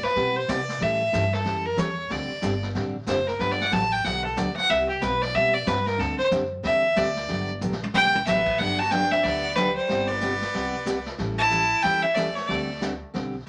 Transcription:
0.03 B4, muted upright bass stroke, snare
0.16 B2 C3 G3 B3 E4 G4, brush sweep, snare
0.36 C5
0.48 C3 G3 B3 E4 G4 D5, snare, hi-hat pedal
0.69 snare
0.80 A2 E3 G3 C#4 E4 A4 E5, brush sweep, snare
1.12 G2 E3 G3 C#4 E4 A4, snare, hi-hat pedal
1.33 A4, snare
1.45 F#2 E3 G3 C#4 E4 A4, brush sweep, snare
1.66 A#4
1.77 E2 E3 G3 C#4 E4 A4 C#5, snare, hi-hat pedal
2.10 D2 D3 G3 C4 D4 G4 D5, brush sweep, snare
2.30 muted upright bass stroke
2.42 G1 D3 G3 C4 D4 G4, snare, hi-hat pedal
2.62 snare
2.75 A1 D3 G3 C4 D4 G4, brush sweep, snare
3.06 F#1 D3 G3 C4 D4 G4 C5, snare, hi-hat pedal
3.27 A#4, snare
3.39 G1 D3 F#3 B3 D4 G4 B4, brush sweep, snare
3.50 D5, snare
3.61 F#5, snare
3.72 A1 D3 F#3 B3 D4 G4 A5, snare, hi-hat pedal
3.92 G5
4.04 B1 D3 F#3 B3 D4 G4 F#5, brush sweep, snare
4.25 A4
4.36 D2 D3 F#3 B3 D4 G4 D5, snare, hi-hat pedal
4.57 F#5, muted upright bass stroke, snare
4.69 C2 C3 G3 B3 E4 G4 E5, brush sweep, snare
4.89 G4
5.01 B1 C3 G3 B3 E4 G4 B4, snare, hi-hat pedal
5.22 D5, snare
5.34 B2 C3 G3 B3 E4 G4 E5, brush sweep, snare
5.54 D5
5.66 G2 C3 G3 B3 E4 G4 B4, snare, hi-hat pedal
5.86 A#4, snare
5.98 D2 D3 G3 C4 D4 G4 A4, brush sweep, snare
6.18 C5, muted upright bass stroke
6.31 F#2 D3 G3 C4 D4 G4, snare, hi-hat pedal
6.63 E2 D3 G3 C4 D4 G4 E5, brush sweep, snare
6.96 D2 D3 G3 C4 D4 G4 D5, snare, hi-hat pedal
7.16 snare
7.29 G1 D3 F#3 B3 D4 G4, brush sweep, snare
7.61 A#1 D3 F#3 B3 D4 G4, hi-hat pedal
7.72 snare
7.83 high tom
7.94 B1 D3 F#3 B3 D4 G4 G5, high tom
8.04 high tom
8.15 high tom
8.26 A1 D3 F#3 B3 D4 G4 E5, snare, hi-hat pedal
8.46 kick, crash
8.58 G1 D3 F#3 B3 D4 G4 F#5, brush sweep, snare
8.79 F#4 A5
8.91 D3 F#3 B3 D4 G4 G5, snare, hi-hat pedal
9.11 C4 E5, snare
9.23 D2 D3 F#3 B3 D4 G4 D5, brush sweep, snare
9.56 D3 F#3 G3 B3 D4 G4 B4, snare, hi-hat pedal
9.76 G3 C5
9.89 G1 C3 G3 B3 E4 G4, brush sweep, snare
10.08 B3 D5
10.21 C3 G3 B3 E4 G4, snare, hi-hat pedal
10.41 snare
10.53 C2 C3 G3 B3 E4 G4, brush sweep, snare
10.86 C3 G3 B3 E4 G4, snare, hi-hat pedal
11.06 snare
11.18 A1 E3 G3 C#4 E4 A4, brush sweep, snare
11.38 E4 A5
11.50 E3 G3 C#4 E4 A4, snare, hi-hat pedal
11.83 E2 E3 G3 C#4 E4 A4 G5, brush sweep, snare
12.02 C#4 E5
12.15 E3 G3 A3 C#4 E4 A4 D5, snare, hi-hat pedal
12.35 A3 C#5, snare
12.47 D2 D3 G3 A3 C4 D4 G4 D5, brush sweep, snare
12.81 D3 G3 C4 D4 G4, snare, hi-hat pedal
13.14 B1 D3 G3 C4 D4 G4, brush sweep, snare

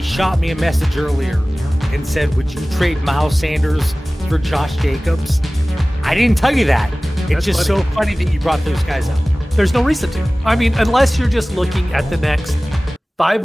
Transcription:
Already playing: A3 D4 G4
0.00 D2
0.09 D1 D3, open hi-hat, shaker
0.23 D2, closed hi-hat, shaker
0.33 D2, kick, closed hi-hat, shaker
0.48 D3, snare
0.58 D2, cross-stick, snare, open hi-hat, shaker
0.72 D2, closed hi-hat, shaker
0.83 D2, kick, clap, closed hi-hat, shaker
0.97 D3, cross-stick, snare
1.08 D2, open hi-hat, shaker
1.22 F#3, closed hi-hat, shaker
1.33 D2, kick, closed hi-hat, shaker
1.47 D2
1.57 D2 D3, open hi-hat, shaker
1.71 D2, closed hi-hat, shaker
1.82 D2, kick, clap, closed hi-hat, shaker
1.96 D3
2.07 D1 D2, snare, open hi-hat, shaker
2.21 D2, closed hi-hat, shaker
2.32 D2, kick, closed hi-hat, shaker
2.46 D3
2.56 D2, cross-stick, open hi-hat, shaker
2.70 D2 F#3, closed hi-hat, shaker
2.81 D2, kick, clap, closed hi-hat, shaker
2.96 D2, cross-stick
3.06 D2 D3, snare, open hi-hat, shaker
3.20 D2, snare, closed hi-hat, shaker
3.31 D2, kick, closed hi-hat, shaker
3.45 D3
3.56 D2, open hi-hat, shaker
3.70 D2, closed hi-hat, shaker
3.80 D2, kick, clap, closed hi-hat, shaker
3.95 D3
4.05 D1 D2, open hi-hat, shaker
4.20 D2 F#3, closed hi-hat, shaker
4.30 D2, kick, closed hi-hat, shaker
4.44 D2, snare
4.55 D2 D3, cross-stick, snare, open hi-hat, shaker
4.69 D2, closed hi-hat, shaker
4.80 D2, kick, clap, closed hi-hat, shaker
4.94 D3, cross-stick, snare
5.04 D2, open hi-hat, shaker
5.19 D2, closed hi-hat, shaker
5.30 D2, kick, closed hi-hat, shaker
5.43 D3, snare, clap
5.54 D2, open hi-hat, shaker
5.68 F#3, closed hi-hat, shaker
5.79 D2, kick, clap, closed hi-hat, shaker
5.93 D2
6.04 D1 D3, snare, open hi-hat, shaker
6.18 D2, closed hi-hat, shaker
6.28 D2, kick, closed hi-hat, shaker
6.43 D3
6.53 D2, cross-stick, open hi-hat, shaker
6.67 D2, closed hi-hat, shaker
6.78 D2, kick, clap, closed hi-hat, shaker
6.92 D3, cross-stick
7.03 D2, snare, open hi-hat, shaker
7.17 F#3, snare, closed hi-hat, shaker
7.28 D2 B4, kick, closed hi-hat, shaker
7.42 D2
7.53 D2 D3, cross-stick, open hi-hat, ride, shaker
7.67 D2, closed hi-hat, shaker
7.77 D2, kick, clap, closed hi-hat, shaker
7.92 D3, cross-stick
8.02 D1 D2, open hi-hat, ride, shaker
8.16 D2, closed hi-hat, shaker
8.27 D2, kick, cross-stick, closed hi-hat, shaker
8.41 D3, snare
8.52 D2, cross-stick, snare, open hi-hat, ride, shaker
8.66 D2 F#3, cross-stick, closed hi-hat, shaker
8.76 D2, kick, clap, closed hi-hat, shaker
8.91 D2, cross-stick, snare
9.01 D2 D3, cross-stick, open hi-hat, ride, shaker
9.15 D2, closed hi-hat, shaker
9.26 D2, kick, closed hi-hat, shaker
9.40 D3, cross-stick
9.51 D2, open hi-hat, ride, shaker
9.64 D2, closed hi-hat, shaker
9.76 D2, kick, cross-stick, clap, closed hi-hat, shaker
9.90 D3
10.00 D1 D2, snare, open hi-hat, ride, shaker
10.15 D2 F#3, cross-stick, closed hi-hat, shaker
10.25 D2, kick, closed hi-hat, shaker
10.40 D2
10.50 D2 D3, cross-stick, open hi-hat, ride, shaker
10.64 D2, closed hi-hat, shaker
10.75 D2, kick, clap, closed hi-hat, shaker
10.89 D3, cross-stick
11.00 D2, snare, open hi-hat, ride, shaker
11.13 D2, snare, closed hi-hat, shaker
11.24 D2, kick, cross-stick, closed hi-hat, shaker
11.39 D3
11.49 D2, open hi-hat, ride, shaker
11.63 F#3, cross-stick, closed hi-hat, shaker
11.74 D2, kick, clap, closed hi-hat, shaker
11.88 D2
11.99 D1 D3, cross-stick, open hi-hat, ride, shaker
12.13 D2, closed hi-hat, shaker
12.24 D2, kick, closed hi-hat, shaker
12.38 D3, cross-stick, snare
12.48 D2, cross-stick, snare, open hi-hat, ride, shaker
12.63 D2, closed hi-hat, shaker
12.73 D2, kick, cross-stick, clap, closed hi-hat, shaker
12.87 D3, cross-stick, snare

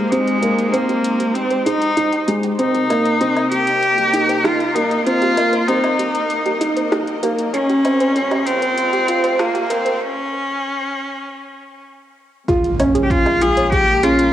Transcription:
Already playing: G#1 G#3 A#3 D#4 G4 C5
0.10 G#3 C4 G4, closed hi-hat
0.27 closed hi-hat
0.42 A#3 G4, closed hi-hat
0.58 closed hi-hat
0.72 A#3 C4 C5, closed hi-hat
0.89 G4, closed hi-hat
1.04 closed hi-hat
1.20 G4, closed hi-hat
1.34 C4, closed hi-hat
1.51 C5, closed hi-hat
1.65 D#4 G#4, closed hi-hat
1.82 closed hi-hat
1.97 D#4 D#5, closed hi-hat
2.13 G5, closed hi-hat
2.28 G#3 G4, closed hi-hat
2.43 G5, closed hi-hat
2.59 C2 C3 C4 D#4, closed hi-hat, riser
2.67 A#4
2.74 G4 D#5, closed hi-hat
2.85 A#3
2.90 A#3, closed hi-hat, low woodblock
3.05 C5, closed hi-hat
3.21 C4 G4, closed hi-hat
3.37 closed hi-hat, low woodblock
3.52 G4, closed hi-hat
3.67 closed hi-hat
3.83 closed hi-hat
3.98 G4, closed hi-hat
4.13 D#4, closed hi-hat
4.29 C5, closed hi-hat
4.44 D#4 F4 G4, cross-stick, closed hi-hat
4.60 closed hi-hat
4.74 A#3 D#4 G4, closed hi-hat
4.91 closed hi-hat
5.05 C4 F4, closed hi-hat
5.22 G4, closed hi-hat
5.37 A#3, closed hi-hat, low woodblock
5.53 C5, closed hi-hat
5.68 C4 D#4 G4, closed hi-hat
5.84 closed hi-hat, low woodblock
5.99 G4, closed hi-hat
6.15 closed hi-hat
6.30 closed hi-hat
6.46 G4, closed hi-hat
6.61 D#4, closed hi-hat
6.77 C5, closed hi-hat
6.92 D#4 G4, cross-stick, closed hi-hat
7.07 closed hi-hat
7.23 A#3 G4, closed hi-hat
7.39 closed hi-hat
7.54 C#3 C#4, closed hi-hat
7.69 G4, closed hi-hat
7.85 C4, closed hi-hat, low woodblock
8.00 C5, closed hi-hat
8.05 F4
8.16 C#4, closed hi-hat
8.31 G4, closed hi-hat, low woodblock
8.46 C4, closed hi-hat
8.62 C5, closed hi-hat
8.78 closed hi-hat
8.93 G4, closed hi-hat
9.08 F4, closed hi-hat
9.24 C5, closed hi-hat
9.39 A#3 F4, cross-stick, closed hi-hat
9.54 G4, closed hi-hat
9.70 A#3 C4, closed hi-hat
9.85 C5, closed hi-hat
10.01 C#4
12.48 A#1 A#3 F4 G#4, kick, closed hi-hat, impact
12.64 closed hi-hat
12.80 C#4 C#5, closed hi-hat, low woodblock
12.95 G#3 G#4, closed hi-hat
13.03 G4
13.10 F4, kick, closed hi-hat
13.26 G#4, closed hi-hat, low woodblock
13.41 F4 G#4 A#4, closed hi-hat
13.57 C#5, closed hi-hat
13.72 G4 G#4, kick, closed hi-hat
13.88 closed hi-hat
14.03 C#4 F4 G#4, closed hi-hat
14.19 closed hi-hat

